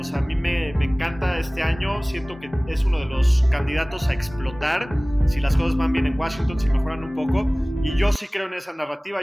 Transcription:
Already playing: string section C3 F3 G3
0.03 marimba F3 C4 D4 G4
0.15 kick, cross-stick
0.33 sub bass E1
0.45 sub bass A1, marimba E3 A3 C4 G4, string section A3 G4, nylon-string guitar E4 C5
0.75 marimba E3 A3 C4 G4, nylon-string guitar C4 A4, kick
1.05 nylon-string guitar E4 C5
1.21 marimba E3 A3 C4 G4, nylon-string guitar F4 D5, kick, cross-stick
1.52 nylon-string guitar G4 E5
1.64 marimba E3 A3 C4 G4, kick, cross-stick
1.81 sub bass A1, nylon-string guitar F4 D5
1.93 marimba E3 A3 C4 G4, nylon-string guitar G4 E5
2.24 nylon-string guitar F4 D5
2.40 marimba E3 A3 C4 G4
2.53 kick, cross-stick
2.70 sub bass G1, nylon-string guitar E4 C5
2.83 marimba E3 A3 C4 G4
3.00 sub bass A1, nylon-string guitar E4 C5
3.12 sub bass B1, string section B2 D4, marimba D3 A3 B3 F4, nylon-string guitar F4 D5
3.43 nylon-string guitar G4 E5
3.59 marimba D3 A3 B3 F4, kick, cross-stick
3.90 nylon-string guitar A4 F5
4.01 marimba D3 A3 B3 F4, nylon-string guitar F4 D5, kick
4.19 sub bass A1
4.31 marimba D3 A3 B3 F4
4.49 nylon-string guitar D4 B4
4.61 nylon-string guitar F4 D5, cross-stick
4.78 marimba D3 A3 B3 F4
4.91 soft synth lead D4, kick, cross-stick
5.08 sub bass G1
5.20 marimba D3 A3 B3 F4, nylon-string guitar D4 B4, kick
5.38 sub bass G1
5.50 sub bass A1, string section C3 G4, marimba E3 A3 C4 G4, nylon-string guitar C4 A4, soft synth lead C4, kick, shaker
5.69 shaker
5.80 nylon-string guitar E4 C5, shaker
5.97 marimba E3 A3 C4 G4, nylon-string guitar F4 D5, kick, cross-stick, shaker
6.10 soft synth lead A3, shaker
6.26 nylon-string guitar G4 E5, shaker
6.39 marimba E3 A3 C4 G4, soft synth lead A3, kick, cross-stick, shaker
6.57 sub bass G1, nylon-string guitar F4 D5, shaker
6.69 marimba E3 A3 C4 G4, soft synth lead C4, nylon-string guitar G4 E5, shaker
6.86 shaker
6.99 nylon-string guitar F4 D5, shaker
7.16 marimba E3 A3 C4 G4, shaker
7.28 kick, cross-stick, shaker
7.46 sub bass E1, nylon-string guitar E4 C5, shaker
7.58 marimba E3 A3 C4 G4, soft synth lead E4, shaker
7.75 sub bass F1, nylon-string guitar E4 C5, shaker
7.87 sub bass G1, marimba F3 C4 D4 G4, string section G3 F4, nylon-string guitar F4 D5, soft synth lead G4, shaker
8.06 shaker

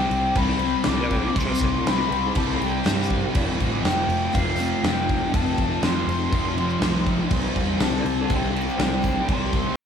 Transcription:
Already playing: distorted electric guitar C3 G3 C4, flute G5
0.11 picked electric bass C2, crash
0.35 picked electric bass C2, distorted electric guitar C3 G3 C4, flute B5, kick, crash
0.59 distorted electric guitar C4, crash
0.64 distorted electric guitar G3
0.84 picked electric bass C2, distorted electric guitar C3, snare, crash
0.88 distorted electric guitar G3 C4, flute D6
1.11 kick, crash
1.35 picked electric bass C2, distorted electric guitar C3 G3 C4, flute C6, kick, crash
1.60 picked electric bass C2, kick, crash
1.84 picked electric bass C2, distorted electric guitar C3 G3 C4, flute B5, snare, crash
2.10 picked electric bass C2, crash
2.35 picked electric bass C2, distorted electric guitar C3 G3 C4, flute A5, kick, crash
2.60 picked electric bass C2, distorted electric guitar G3 C4, flute G5, crash
2.85 picked electric bass G2, distorted electric guitar C3 G3 C4, snare, crash
3.10 kick, crash
3.35 picked electric bass F1, distorted electric guitar F2 C3 F3, kick, crash
3.60 picked electric bass A1, kick, crash
3.84 picked electric bass F1, distorted electric guitar F2 C3 F3, flute G5, snare, crash
4.07 picked electric bass F1, crash
4.33 picked electric bass F1, distorted electric guitar F2 C3 F3, flute F5, kick, crash
4.57 distorted electric guitar C3 F3, crash
4.82 picked electric bass F1, distorted electric guitar F2 C3 F3, flute G5, snare, crash
5.09 kick, crash
5.32 picked electric bass F1, distorted electric guitar F2 C3 F3, flute A5, kick, crash
5.57 picked electric bass F1, kick, crash
5.82 picked electric bass F1, distorted electric guitar F2 C3 F3, flute C6, snare, crash
6.07 picked electric bass F1, crash
6.32 picked electric bass F1, distorted electric guitar F2 C3 F3, kick, crash
6.56 picked electric bass F1, distorted electric guitar C3 F3, crash
6.80 picked electric bass C2, distorted electric guitar F2 C3 F3, snare, crash
7.07 kick, crash
7.30 picked electric bass C2, distorted electric guitar C3 G3 C4, kick, crash
7.56 picked electric bass E2, kick, crash
7.79 picked electric bass C2, distorted electric guitar C3 G3 C4, flute A5, snare, crash
8.05 picked electric bass C2, crash
8.30 picked electric bass C2, distorted electric guitar C3 G3 C4, kick, crash
8.34 flute G5
8.53 distorted electric guitar G3 C4, crash
8.78 picked electric bass C2, distorted electric guitar C3 G3 C4, snare, crash
9.04 kick, crash
9.28 picked electric bass C2, distorted electric guitar C3 G3 C4, kick, crash
9.33 flute C6
9.52 picked electric bass C2, kick, crash

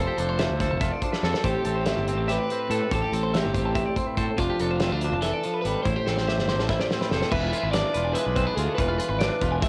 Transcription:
Already playing: clean electric guitar F3 A4
0.00 overdriven electric guitar C5
0.08 clean electric guitar G4
0.17 fingered electric bass F1, clean electric guitar D4 A4, closed hi-hat
0.29 clean electric guitar C5
0.39 clean electric guitar F4 E5, snare, closed hi-hat
0.50 fingered electric bass D2
0.60 clean electric guitar A4 C5, kick, snare, closed hi-hat
0.71 fingered electric bass F1, clean electric guitar A5
0.81 clean electric guitar F4 E5, kick, snare, closed hi-hat
0.92 clean electric guitar D5
1.02 clean electric guitar D4 C5, kick, closed hi-hat
1.13 clean electric guitar B4, snare
1.23 fingered electric bass F2, clean electric guitar A4, snare
1.34 snare
1.44 fingered electric bass A1, clean electric guitar A2 C4 C5, overdriven electric guitar G4, kick, closed hi-hat
1.55 clean electric guitar G4
1.65 fingered electric bass A1, clean electric guitar C4 A4, closed hi-hat
1.75 clean electric guitar C5
1.86 clean electric guitar C4 E5, snare, closed hi-hat
1.97 fingered electric bass G1
2.08 clean electric guitar C4 C5, closed hi-hat
2.18 fingered electric bass A1, clean electric guitar A5
2.28 clean electric guitar G4 E5, overdriven electric guitar B4, snare, closed hi-hat
2.39 clean electric guitar D5
2.50 clean electric guitar C4 C5, closed hi-hat
2.60 clean electric guitar B4
2.70 fingered electric bass A2, clean electric guitar A4, closed hi-hat
2.91 fingered electric bass A1, clean electric guitar A2 G4 C5, overdriven electric guitar A4, kick, closed hi-hat
3.02 clean electric guitar G4
3.12 fingered electric bass A1, clean electric guitar C4 A4, closed hi-hat
3.23 clean electric guitar C5
3.33 clean electric guitar C4 E5, overdriven electric guitar G4, snare, closed hi-hat
3.44 fingered electric bass G1
3.54 clean electric guitar C4 C5, kick, closed hi-hat
3.64 fingered electric bass A1, clean electric guitar A5
3.75 clean electric guitar C4 E5, kick, closed hi-hat
3.86 clean electric guitar D5
3.96 clean electric guitar C4 C5, kick, closed hi-hat
4.07 clean electric guitar B4
4.17 fingered electric bass A2, clean electric guitar A4 C5, kick, closed hi-hat
4.38 fingered electric bass F1, clean electric guitar F3 D4 C5, overdriven electric guitar F4, kick, closed hi-hat
4.50 clean electric guitar G4
4.60 fingered electric bass F1, clean electric guitar D4 A4, closed hi-hat
4.71 clean electric guitar C5
4.80 clean electric guitar C4 E5, snare, closed hi-hat
4.91 fingered electric bass D2, clean electric guitar D4
5.01 clean electric guitar D4 C5, closed hi-hat
5.12 fingered electric bass F1, clean electric guitar A5
5.22 clean electric guitar E3 E5, overdriven electric guitar A4, snare, closed hi-hat
5.33 clean electric guitar D5
5.44 clean electric guitar F3 C5, closed hi-hat
5.54 clean electric guitar B4
5.62 fingered electric bass G#1, clean electric guitar A4, overdriven electric guitar B4, closed hi-hat
5.66 clean electric guitar G3
5.83 fingered electric bass A1, clean electric guitar A2 E4 C5, overdriven electric guitar C5, kick, closed hi-hat
5.96 clean electric guitar G4
6.06 fingered electric bass A1, clean electric guitar C4 A4, snare
6.17 clean electric guitar C5, snare
6.27 clean electric guitar G4 E5, snare
6.38 fingered electric bass G1, snare
6.48 clean electric guitar G4 C5, snare
6.58 fingered electric bass A1, clean electric guitar A5, snare
6.69 clean electric guitar E4 E5, kick, snare
6.80 clean electric guitar G4 D5, snare
6.91 clean electric guitar C4 C5, snare
7.01 clean electric guitar B4, snare
7.11 fingered electric bass F1, clean electric guitar A4 C5, snare
7.22 snare
7.32 fingered electric bass E1, clean electric guitar E3 B4, overdriven electric guitar E5, kick, crash
7.43 clean electric guitar F4
7.53 clean electric guitar F4 G#4, closed hi-hat
7.63 fingered electric bass G#1, clean electric guitar B4
7.71 clean electric guitar D4 D5, overdriven electric guitar D5, snare, closed hi-hat
7.94 fingered electric bass E1, clean electric guitar F4 B4, closed hi-hat
8.05 clean electric guitar G#5
8.13 clean electric guitar G#3 E5, overdriven electric guitar B4, closed hi-hat
8.26 fingered electric bass B1, clean electric guitar D5
8.36 clean electric guitar C4 C5, kick, closed hi-hat
8.46 clean electric guitar D4 B4
8.56 fingered electric bass D2, clean electric guitar F4 A4, overdriven electric guitar G#4, closed hi-hat
8.75 fingered electric bass E1, overdriven electric guitar B4, clean electric guitar B4, kick, closed hi-hat
8.79 clean electric guitar E3 F4
8.88 clean electric guitar F4
8.98 clean electric guitar F4 G#4, closed hi-hat
9.09 fingered electric bass G#1, clean electric guitar B4
9.19 clean electric guitar D4 D5, snare, closed hi-hat
9.41 fingered electric bass E1, clean electric guitar F4 B4, kick, closed hi-hat
9.52 clean electric guitar G#5
9.61 clean electric guitar G#3 E5, kick, closed hi-hat

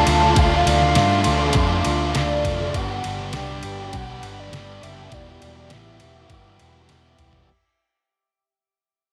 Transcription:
Already playing: overdriven electric guitar D3 A3 D4 F4, ambient pad F4 D5 C6, soft synth lead A5
0.05 fingered electric bass D2, overdriven electric guitar A3 D4 F4, ride
0.24 snare
0.35 fingered electric bass D2, overdriven electric guitar D3 A3 D4 F4, soft synth lead F5, kick, ride
0.64 fingered electric bass D2, overdriven electric guitar A3 D4 F4, ride
0.82 snare
0.95 fingered electric bass G2, overdriven electric guitar D3 A3 D4 F4, snare, ride
1.24 fingered electric bass D2, overdriven electric guitar A3 D4 F4, ride
1.53 fingered electric bass F2, overdriven electric guitar D3 A3 D4, kick, ride
1.57 overdriven electric guitar F4
1.85 fingered electric bass D2, overdriven electric guitar A3 D4 F4, ride
2.14 fingered electric bass D2, overdriven electric guitar D3 A3 D4 F4, soft synth lead D5, snare, ride
2.44 fingered electric bass F1, overdriven electric guitar A3 D4 F4, kick, ride
2.60 snare
2.74 fingered electric bass G1, overdriven electric guitar G2 D3 G3 B3 D4 G4, ambient pad G4 D5 B5, soft synth lead F#5, kick, ride
3.03 fingered electric bass G1, overdriven electric guitar G3 B3 D4 G4, ride
3.19 snare
3.33 fingered electric bass C2, overdriven electric guitar G3 B3 D4 G4, soft synth lead G5, snare, ride
3.63 fingered electric bass G1, overdriven electric guitar G3 B3 D4 G4, ride
3.92 fingered electric bass B1, overdriven electric guitar G2 D3 G3 B3 D4 G4, kick, ride
3.96 soft synth lead F#5
4.23 fingered electric bass G1, overdriven electric guitar G3 B3 D4 G4, ride
4.39 soft synth lead D5
4.51 fingered electric bass G1, overdriven electric guitar G3 B3 D4 G4, snare, ride
4.81 fingered electric bass F#1, overdriven electric guitar G3 B3 D4 G4, soft synth lead E5, ride
4.98 snare
5.11 fingered electric bass E1, overdriven electric guitar E2 B2 E3 G3 B3 E4 G4, soft synth lead D5, ambient pad E5 D6, kick, ride
5.41 fingered electric bass E1, overdriven electric guitar E3 G3 E4 G4, ride
5.70 fingered electric bass A1, overdriven electric guitar E3 G3 B3 E4 G4, soft synth lead E5, snare, ride
5.98 fingered electric bass E1, overdriven electric guitar E3 G3 E4 G4, ride
6.28 fingered electric bass G1, overdriven electric guitar E2 B2 E3 G3 B3 E4 G4, kick, ride
6.57 overdriven electric guitar E3 G3 E4 G4, ride
6.61 fingered electric bass E1
6.88 fingered electric bass E1, overdriven electric guitar E3 G3 B3 E4 G4, snare, ride
7.18 fingered electric bass E1, overdriven electric guitar E3 G3 E4 G4, mid tom, ride
7.33 floor tom

